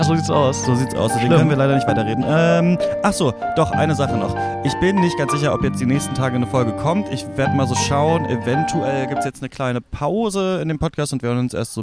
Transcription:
<<
  \new Staff \with { instrumentName = "Felt piano" } { \time 3/4 \key g \minor \tempo 4 = 97 g''8 bes''8 a''8. g''4 f''16 | g''8. ees''16 d''8 d''4 f''8 | g''8 f''8 g''8 a''8 bes''8 d'''8~ | d'''4. r4. |
g''8 bes''8 a''8. g''4 f''16 | }
  \new Staff \with { instrumentName = "Steel-string acoustic guitar" } { \time 3/4 \key g \minor << { bes8 <bes d' bes'>4 bes8 d'4~ | d'8 <bes d' bes'>4 bes8 d'4~ | d'8 <d' f' bes'>4 d'8 f'4 | r8 <d' ees' g'>4 d'8 ees'4 |
r8 <bes d' bes'>4 bes8 d'4 | } \\ { g,2. | g,2. | g,2. | g,2. |
g,2. | } >> }
  \new Staff \with { instrumentName = "Picked electric bass" } { \clef bass \time 3/4 \key g \minor g,,2 r4 | d,2 r4 | g,,2 r4 | g,,2 r4 |
g,,2 r4 | }
>>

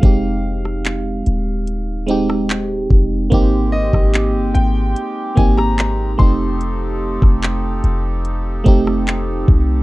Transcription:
<<
  \new Staff \with { instrumentName = "Grand piano" } { \time 4/4 \key f \dorian \tempo 4 = 73 f''2~ f''8 r4. | r8 ees''4 g''4 aes''16 bes''8. c'''8~ | c'''2~ c'''8 r4. | }
  \new Staff \with { instrumentName = "FM electric piano" } { \time 4/4 \key f \dorian <aes c' ees' g'>4. r4 <aes c' ees' g'>4 r8 | <bes c' ees' g'>4. r4 <bes c' ees' g'>4 <a c' ees' g'>8~ | <a c' ees' g'>4 r4. <a c' ees' g'>4 r8 | }
  \new Staff \with { instrumentName = "Accordion" } { \time 4/4 \key f \dorian r1 | <aes c' g'>2.~ <aes c' g'>8 <f c' ees' a'>8~ | <f c' ees' a'>1 | }
  \new Staff \with { instrumentName = "808-style bass" } { \clef bass \time 4/4 \key f \dorian f,,4. ees,,2 f,,8 | aes,,8. aes,,8 g,,16 aes,,8 r8 aes,,4 f,,8~ | f,,8. f,,8. f,,4 f,,4 c,8 | }
  \new DrumStaff \with { instrumentName = "Drums" } \drummode { \time 4/4 <hh bd>8. ss16 <hc hh>8 hh8 hh8 hh16 ss16 <hc hh>8 bd8 | <hh bd>8. <bd ss>16 <hc hh>8 hh8 hh8 <hh bd>16 ss16 <hc hh>8 bd8 | hh8. <bd ss>16 <hc hh>8 hh8 hh8 <hh bd>16 ss16 <hc hh>8 bd8 | }
>>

